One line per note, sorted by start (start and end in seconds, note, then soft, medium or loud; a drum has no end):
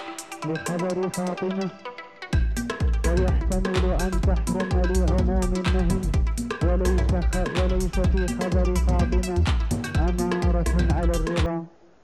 0.00 1.38 E4 medium
0.00 1.38 D5 medium
0.00 1.38 G5 medium
0.08 0.12 E4 medium
0.19 open hi-hat loud
0.32 0.35 G4 medium
0.32 open hi-hat soft
0.42 0.47 E4 medium
0.42 closed hi-hat medium
0.55 high woodblock medium
0.66 0.71 G4 medium
0.66 cross-stick medium
0.66 open hi-hat loud
0.66 high conga medium
0.79 0.83 E4 medium
0.79 closed hi-hat soft
0.90 closed hi-hat medium
1.03 1.07 G4 medium
1.14 1.18 E4 medium
1.14 open hi-hat loud
1.27 closed hi-hat soft
1.27 low conga medium
1.37 1.42 G4 medium
1.51 1.54 E4 medium
1.61 1.66 E5 medium
1.85 1.92 B3 medium
1.98 2.02 E4 medium
2.22 2.24 F#4 medium
2.33 2.42 E1 loud
2.33 2.37 E4 medium
2.33 kick loud
2.33 closed hi-hat medium
2.33 high woodblock medium
2.57 2.61 G4 medium
2.57 open hi-hat loud
2.57 high conga medium
2.70 2.73 E4 medium
2.70 cross-stick medium
2.70 closed hi-hat soft
2.80 kick loud
2.80 closed hi-hat medium
2.93 2.97 G4 medium
3.04 3.46 B1 loud
3.04 3.09 E4 medium
3.04 cross-stick medium
3.04 open hi-hat loud
3.17 closed hi-hat soft
3.17 low conga medium
3.17 high woodblock medium
3.28 3.33 G4 medium
3.28 kick loud
3.28 closed hi-hat medium
3.41 3.45 E4 medium
3.52 3.61 E1 loud
3.52 open hi-hat loud
3.65 3.69 G4 medium
3.65 cross-stick medium
3.65 closed hi-hat soft
3.76 3.80 E4 medium
3.76 kick loud
3.76 clap loud
3.76 closed hi-hat medium
3.89 4.04 E1 medium
3.99 4.04 G4 medium
3.99 open hi-hat loud
3.99 high woodblock medium
4.12 4.20 G1 loud
4.12 4.16 E4 medium
4.12 open hi-hat soft
4.23 4.32 E1 loud
4.23 kick loud
4.23 closed hi-hat medium
4.36 4.40 G4 medium
4.47 4.52 E4 medium
4.47 open hi-hat medium
4.47 high conga medium
4.60 cross-stick medium
4.60 closed hi-hat soft
4.71 4.75 G4 medium
4.71 kick loud
4.71 closed hi-hat medium
4.84 4.88 E4 medium
4.84 high woodblock medium
4.95 5.37 B1 loud
4.95 open hi-hat loud
5.08 5.12 G4 medium
5.08 closed hi-hat soft
5.08 low conga medium
5.18 5.23 E4 medium
5.18 kick loud
5.18 closed hi-hat medium
5.18 high conga medium
5.42 5.51 E1 loud
5.42 5.47 G4 medium
5.42 open hi-hat medium
5.55 5.59 E4 medium
5.55 closed hi-hat soft
5.66 kick loud
5.66 clap loud
5.66 closed hi-hat medium
5.66 high woodblock medium
5.79 5.95 E1 medium
5.79 5.83 G4 medium
5.90 5.95 E4 medium
5.90 open hi-hat loud
5.90 low conga medium
6.03 6.10 G1 loud
6.03 open hi-hat soft
6.14 6.23 E1 loud
6.14 6.18 G4 medium
6.14 kick loud
6.14 closed hi-hat medium
6.27 6.31 E4 medium
6.37 open hi-hat loud
6.37 high conga medium
6.50 6.54 G4 medium
6.50 cross-stick medium
6.50 closed hi-hat soft
6.50 high woodblock medium
6.61 6.66 E4 medium
6.61 kick loud
6.61 closed hi-hat medium
6.85 7.27 B1 loud
6.85 6.90 G4 medium
6.85 cross-stick medium
6.85 open hi-hat loud
6.98 7.02 E4 medium
6.98 closed hi-hat soft
6.98 low conga medium
7.09 kick loud
7.09 closed hi-hat medium
7.22 7.26 G4 medium
7.33 7.42 E1 loud
7.33 7.37 E4 medium
7.33 open hi-hat medium
7.33 high woodblock medium
7.46 cross-stick medium
7.46 closed hi-hat soft
7.56 7.61 G4 medium
7.56 kick loud
7.56 clap loud
7.56 closed hi-hat medium
7.69 7.85 E1 medium
7.69 7.73 E4 medium
7.80 open hi-hat loud
7.93 8.01 G1 loud
7.93 7.97 G4 medium
7.93 open hi-hat soft
8.04 8.13 E1 loud
8.04 8.09 E4 medium
8.04 kick loud
8.04 closed hi-hat soft
8.17 high woodblock medium
8.28 8.33 G4 medium
8.28 open hi-hat medium
8.28 high conga medium
8.41 8.45 E4 medium
8.41 cross-stick medium
8.41 open hi-hat soft
8.52 kick loud
8.52 closed hi-hat soft
8.65 8.69 G4 medium
8.75 9.18 B1 loud
8.75 8.80 E4 medium
8.75 open hi-hat loud
8.89 closed hi-hat soft
8.89 low conga medium
8.99 9.04 G4 medium
8.99 kick loud
8.99 closed hi-hat soft
8.99 high conga medium
8.99 high woodblock medium
9.12 9.16 E4 medium
9.23 9.28 E5 medium
9.23 open hi-hat medium
9.36 9.44 E2 loud
9.36 closed hi-hat soft
9.47 9.54 B3 medium
9.47 kick loud
9.47 clap loud
9.47 closed hi-hat medium
9.60 9.64 E4 medium
9.71 open hi-hat loud
9.71 high conga medium
9.71 low conga medium
9.84 9.86 F#4 medium
9.84 open hi-hat soft
9.84 high woodblock medium
9.95 10.04 E1 loud
9.95 9.99 E4 medium
9.95 kick loud
9.95 closed hi-hat medium
9.95 high woodblock medium
10.08 10.11 G4 medium
10.18 open hi-hat loud
10.18 high conga medium
10.31 10.35 E4 medium
10.31 cross-stick medium
10.31 closed hi-hat soft
10.42 10.47 G4 medium
10.42 kick loud
10.42 closed hi-hat medium
10.66 11.08 B1 loud
10.66 10.71 E4 medium
10.66 cross-stick medium
10.66 open hi-hat loud
10.79 10.83 G4 medium
10.79 closed hi-hat soft
10.79 low conga medium
10.79 high woodblock medium
10.90 kick loud
10.90 closed hi-hat medium
11.03 11.07 E4 medium
11.13 11.23 E1 loud
11.13 11.18 G4 medium
11.13 open hi-hat loud
11.27 cross-stick medium
11.27 closed hi-hat soft
11.37 11.42 E4 medium
11.37 kick loud
11.37 clap loud
11.37 closed hi-hat medium